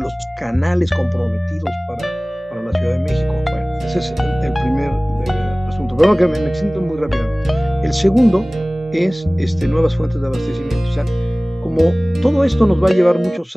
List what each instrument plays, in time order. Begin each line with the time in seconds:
Already playing: fingered electric bass A#1, clean electric guitar F5
0.54 fingered electric bass F2
0.91 fingered electric bass F2, clean electric guitar D5
1.67 clean electric guitar F5
1.99 fingered electric bass A#1, steel-string acoustic guitar F3, clean electric guitar D5
2.72 fingered electric bass F2, clean electric guitar D#5
3.08 fingered electric bass B1, steel-string acoustic guitar D#3
3.47 clean electric guitar F5
3.80 steel-string acoustic guitar D#3 B3 D#4
4.17 fingered electric bass B1, steel-string acoustic guitar D#3, clean electric guitar F#5
4.56 clean electric guitar G#5
4.91 fingered electric bass G#1
5.26 fingered electric bass F#1, steel-string acoustic guitar F#3, clean electric guitar F#5
5.99 steel-string acoustic guitar A#3 C#4 G#4
6.04 clean electric guitar D#5
6.35 fingered electric bass C#2, steel-string acoustic guitar D#3
7.09 fingered electric bass G#1
7.13 clean electric guitar C#5
7.45 fingered electric bass C2, steel-string acoustic guitar D#3
7.49 clean electric guitar F5
8.17 steel-string acoustic guitar A3 C4 F4
8.52 fingered electric bass A#1, steel-string acoustic guitar D#3
9.07 clean electric guitar D#5
9.26 fingered electric bass F2
9.61 fingered electric bass A#1, steel-string acoustic guitar F3
10.33 steel-string acoustic guitar A#3 D4 F4
10.70 fingered electric bass A#1, steel-string acoustic guitar F3 F4
11.07 steel-string acoustic guitar A#3
11.79 fingered electric bass F2, steel-string acoustic guitar A#3
12.15 steel-string acoustic guitar D4
12.51 fingered electric bass D2, steel-string acoustic guitar A#3
12.87 steel-string acoustic guitar A#3, clean electric guitar D#5
13.24 steel-string acoustic guitar C#4